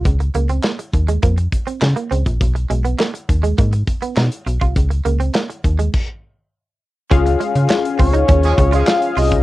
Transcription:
<<
  \new Staff \with { instrumentName = "Analog synth lead" } { \time 4/4 \key des \major \tempo 4 = 102 r1 | r1 | r1 | r4. des''4~ des''16 f''8. ees''8 | }
  \new Staff \with { instrumentName = "Analog polysynth" } { \time 4/4 \key des \major r1 | r1 | r1 | <des' f' aes' f''>1 | }
  \new Staff \with { instrumentName = "Clean electric guitar" } { \time 4/4 \key des \major r8 bes16 c'16 bes16 r8 aes16 bes16 r8 c'16 r16 bes16 c'16 r16 | r8 aes16 ces'16 bes16 r8 aes16 bes16 r8 ces'16 ees'16 r8 f'16 | r8 bes16 c'16 bes16 r8 aes16 r2 | des'16 r16 aes16 r8. c'16 ees'16 des'16 r8 f'16 r8 f'16 r16 | }
  \new Staff \with { instrumentName = "Horn section" } { \time 4/4 \key des \major r1 | r1 | r1 | r2 r16 <f aes des' aes'>16 r16 <f aes des' aes'>8. r8 | }
  \new Staff \with { instrumentName = "FM bass" } { \clef bass \time 4/4 \key des \major des,8 des,8 r8 ees,8 f,8 r8 des16 r16 des,16 bes,,16 | ces,8 ces,8 r8 ees,8 aes,8 r8 ces16 r16 ces,16 c,16 | des,8 des,8 r8 ees,8 r2 | des,8 r16 des16 r8 des,8 ees,8 des,8 r8 c,8 | }
  \new DrumStaff \with { instrumentName = "Drums" } \drummode { \time 4/4 <hh bd>16 hh16 hh16 hh16 <hc sn>16 hh16 <hh bd>16 hh16 <hh bd>16 hh16 <hh bd>16 hh16 <hc sn>16 hh16 hh16 <hh bd>16 | <hh bd>16 hh16 hh16 hh16 <hc sn>16 hh16 <hh bd>16 hh16 <hh bd>16 hh16 <hh bd>16 hh16 <hc sn>16 hh16 hh16 <hh bd>16 | <hh bd>16 hh16 hh16 hh16 <hc sn>16 hh16 <hh bd>16 hh16 <cymc bd>4 r4 | <hh bd>16 hh16 hh16 hh16 <hc sn>16 hh16 <hho bd>16 hh16 <hh bd>16 hh16 <hh bd>16 hh16 <hc sn>16 hh16 hho16 <hh bd>16 | }
>>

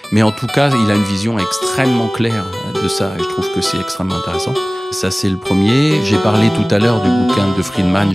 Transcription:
<<
  \new Staff \with { instrumentName = "Harpsichord" } { \time 3/4 \key g \major \tempo 4 = 66 << { d''16 e''16 fis''16 e''16 d''8 cis''8 b'4 | a'4 b'8 cis''8 d''4 | d''4 b'4 c''4 | } \\ { r8 d''16 cis''16 b'8 a'16 fis'16 g'8 a'16 b'16 | g'8 fis'16 g'16 e'8 a'16 g'16 fis'4 | g'16 a'16 b'16 a'16 g'8 fis'8 e'4 | } >> }
  \new Staff \with { instrumentName = "Harpsichord" } { \clef bass \time 3/4 \key g \major r2. | r2. | r8 g16 fis16 e8 d16 b,16 c8 d16 e16 | }
>>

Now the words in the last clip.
Mais en tout cas, il a une vision extrêmement claire de ça, et je trouve que c'est extrêmement intéressant. Ça, c'est le premier. J'ai parlé tout à l'heure du bouquin de Friedman.